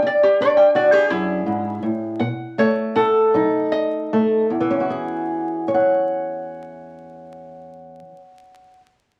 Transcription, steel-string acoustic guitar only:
0.03 0.68 E2 medium
0.41 2.17 D4 medium
0.75 0.92 F#4 medium
0.92 2.20 G#4 medium
1.11 1.46 F#2 medium
1.46 1.82 G#2 medium
1.83 2.20 A2 medium
2.20 2.88 B2 medium
2.58 4.11 A3 medium
2.96 4.45 A4 medium
3.34 4.03 F#3 medium
3.34 4.46 D#4 medium
4.13 4.51 A3 medium
4.50 8.00 E2 medium
4.60 8.10 E3 medium
4.70 8.20 C#4 medium
4.80 5.68 F#4 medium
4.90 5.74 G#4 medium
5.68 8.73 C#5 medium
5.74 8.79 F#5 medium

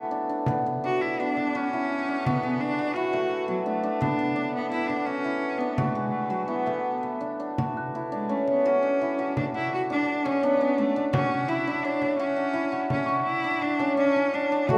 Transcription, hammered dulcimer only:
0.00 2.49 A3 medium
0.00 0.48 B3 medium
0.00 0.11 D4 medium
0.00 1.73 E4 medium
0.00 1.54 F#4 medium
0.11 0.29 D4 medium
0.29 0.83 D4 medium
0.48 0.66 B3 medium
0.66 1.19 B3 medium
0.84 2.08 D4 medium
1.20 3.48 B3 medium
1.55 2.26 F#4 medium
1.73 2.96 E4 medium
2.09 3.65 D4 medium
2.27 2.78 F#4 medium
2.43 3.19 G#4 medium
2.79 5.06 F#4 medium
2.96 5.24 E4 medium
3.13 6.01 A3 medium
3.48 4.00 B3 medium
3.66 3.83 D4 medium
3.83 4.35 D4 medium
4.01 4.18 B3 medium
4.19 4.71 B3 medium
4.36 5.60 D4 medium
4.72 7.03 B3 medium
5.06 5.77 F#4 medium
5.24 6.47 E4 medium
5.60 7.20 D4 medium
5.78 6.30 F#4 medium
5.95 6.72 G#4 medium
6.30 7.58 F#4 medium
6.48 7.95 E4 medium
6.66 11.10 A3 medium
7.03 11.17 B3 medium
7.21 7.39 D4 medium
7.40 8.12 D4 medium
7.58 8.65 F#4 medium
7.95 9.01 E4 medium
8.12 8.35 D4 medium
8.29 8.89 C#4 medium
8.65 9.18 F#4 medium
8.83 9.90 D4 medium
9.01 11.48 E4 medium
9.19 9.54 F#4 medium
9.54 11.13 F#4 medium
9.90 10.31 D4 medium
10.25 10.49 C#4 medium
10.43 10.67 D4 medium
10.61 10.84 C#4 medium
10.78 10.96 D4 medium
10.96 11.67 D4 medium
11.13 12.19 F#4 medium
11.48 12.53 E4 medium
11.67 11.91 D4 medium
11.85 12.42 C#5 medium
12.19 12.72 F#4 medium
12.36 13.44 D4 medium
12.53 14.78 E4 medium
12.72 13.08 F#4 medium
13.08 14.69 F#4 medium
13.44 13.86 D4 medium
13.80 14.03 C#4 medium
13.97 14.22 D4 medium
14.16 14.40 C#4 medium
14.34 14.51 D4 medium
14.52 14.78 D4 medium
14.70 14.78 F#4 medium

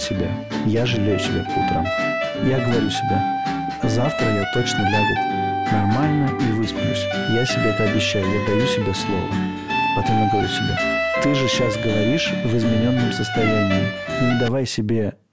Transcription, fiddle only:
0.00 0.52 D5 medium
0.88 1.13 D5 medium
1.11 1.26 E5 medium
1.24 1.46 F#5 medium
1.47 1.82 G5 loud
1.85 2.23 E5 loud
2.21 2.59 D5 medium
2.58 2.72 E5 medium
2.71 2.96 F#5 medium
2.94 3.68 G5 medium
3.82 4.07 D5 medium
4.05 4.44 E5 loud
4.43 4.80 F#5 loud
4.79 5.17 A5 loud
5.16 6.39 G5 loud
6.75 7.12 D5 medium
7.11 7.50 F#5 loud
7.49 7.87 E5 loud
7.86 8.23 D5 medium
8.22 8.47 C5 medium
8.45 8.82 B4 loud
8.81 9.55 A4 loud
9.68 10.02 A5 loud
10.04 10.42 G5 loud
10.40 10.79 F#5 loud
10.77 11.15 E5 loud
11.14 11.74 C5 medium
11.73 12.47 D5 loud
12.60 12.98 D5 medium
12.96 13.35 F#5 loud
13.33 13.72 E5 loud
13.70 14.07 D5 loud
14.07 14.31 E5 medium
14.30 14.48 F#5 loud

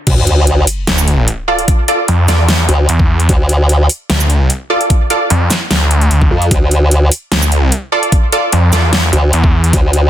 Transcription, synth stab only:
1.48 1.60 F4 medium
1.48 1.60 A4 medium
1.48 1.60 D5 medium
1.88 2.00 F4 medium
1.88 2.00 A4 medium
1.88 2.00 D5 medium
2.28 2.46 F4 medium
2.28 2.46 A4 medium
2.28 2.46 D5 medium
4.70 4.82 F4 medium
4.70 4.82 A4 medium
4.70 4.82 D5 medium
5.10 5.22 F4 medium
5.10 5.22 A4 medium
5.10 5.22 D5 medium
7.92 8.04 F4 medium
7.92 8.04 A4 medium
7.92 8.04 D5 medium
8.32 8.44 F4 medium
8.32 8.44 A4 medium
8.32 8.44 D5 medium
8.73 8.91 F4 medium
8.73 8.91 A4 medium
8.73 8.91 D5 medium

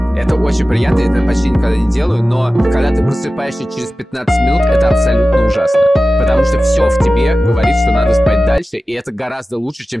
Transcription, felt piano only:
0.00 0.24 F#3 medium
0.00 0.26 A#3 medium
0.00 0.28 D#4 medium
0.00 0.29 A#4 medium
0.27 0.86 F#3 medium
0.27 0.89 A#3 soft
0.27 0.92 D#4 soft
0.31 0.93 A#4 medium
0.87 2.54 F#3 medium
0.87 2.56 A#3 medium
0.94 2.57 C#4 medium
0.94 2.59 A#4 medium
2.55 3.81 F3 medium
2.55 3.82 A3 medium
2.61 3.84 C4 medium
2.61 3.86 A4 medium

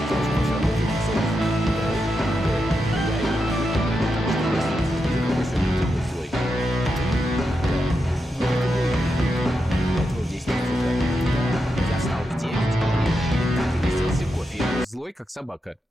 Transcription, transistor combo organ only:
0.00 0.57 A3 medium
0.00 0.59 D4 loud
1.41 1.91 E4 loud
1.95 2.06 A4 loud
2.07 2.57 E4 medium
2.59 2.71 E4 medium
2.93 2.96 F#5 medium
2.97 3.09 G5 loud
3.26 3.36 G5 loud
3.40 3.50 E5 medium
3.51 3.62 D5 loud
3.65 3.75 E5 medium
3.77 3.88 D5 loud
3.92 4.02 A4 medium
4.04 4.15 G4 loud
4.16 4.27 A4 medium
4.29 4.40 G4 medium
4.44 4.54 E4 medium
4.53 4.55 D#4 medium
4.58 4.80 E4 loud

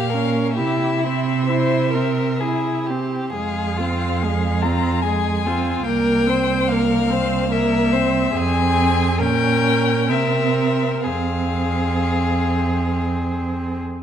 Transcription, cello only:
0.00 0.60 A#2 medium
0.59 3.14 C3 soft
3.34 5.82 F2 soft
5.86 8.32 C2 soft
8.36 9.21 F2 soft
9.20 10.11 A#2 soft
10.09 11.07 C3 soft
11.05 13.83 F2 soft

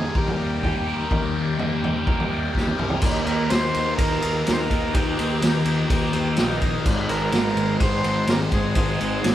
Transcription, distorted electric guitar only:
0.00 1.12 D#3 medium
0.00 0.39 G3 medium
0.00 1.59 A#3 medium
0.15 0.86 A#4 medium
0.40 1.35 G3 medium
0.64 1.83 G4 medium
0.87 2.05 A#4 medium
1.12 2.31 D#3 medium
1.36 1.82 G3 medium
1.59 2.79 A#3 medium
1.83 2.28 G3 medium
2.07 2.77 A#4 medium
2.30 3.02 G3 medium
2.54 3.02 G4 medium
2.78 3.02 A#4 medium
3.01 3.50 D#3 medium
3.01 3.28 A#3 loud
3.01 3.25 D#4 loud
3.25 3.51 A#3 medium
3.25 3.52 D#4 medium
3.50 3.96 D#3 medium
3.50 3.97 A#3 medium
3.50 3.99 D#4 medium
3.97 4.44 D#3 medium
3.97 4.22 A#3 loud
3.97 4.21 D#4 loud
4.21 4.45 A#3 medium
4.21 4.47 D#4 medium
4.45 4.92 D#3 medium
4.45 4.71 A#3 medium
4.45 4.69 D#4 medium
4.69 4.93 A#3 medium
4.69 4.95 D#4 medium
4.94 5.41 D#3 medium
4.94 5.19 A#3 loud
4.94 5.17 D#4 loud
5.17 5.42 A#3 medium
5.17 5.43 D#4 medium
5.42 5.90 D#3 medium
5.42 5.91 A#3 medium
5.42 5.92 D#4 medium
5.91 6.37 D#3 loud
5.91 6.15 A#3 loud
5.91 6.13 D#4 loud
6.13 6.38 A#3 medium
6.13 6.40 D#4 medium
6.38 6.84 D#3 medium
6.38 6.63 A#3 medium
6.38 6.61 D#4 medium
6.61 6.85 A#3 medium
6.61 9.34 D#4 medium
6.85 7.32 G#2 medium
6.85 7.09 D#3 medium
6.85 7.08 G#3 loud
7.09 7.33 D#3 medium
7.09 7.35 G#3 medium
7.33 7.79 G#2 medium
7.33 7.80 D#3 medium
7.33 7.81 G#3 medium
7.80 8.26 G#2 medium
7.80 8.04 D#3 loud
7.80 8.02 G#3 loud
8.03 8.28 D#3 medium
8.03 8.29 G#3 medium
8.28 8.74 G#2 medium
8.28 8.53 D#3 medium
8.28 8.51 G#3 medium
8.52 8.76 D#3 medium
8.52 8.77 G#3 medium
8.75 9.21 G#2 loud
8.75 9.00 D#3 loud
8.75 8.98 G#3 loud
8.99 9.22 D#3 medium
8.99 9.24 G#3 medium
9.22 9.34 G#2 medium
9.22 9.34 D#3 medium
9.22 9.34 G#3 medium

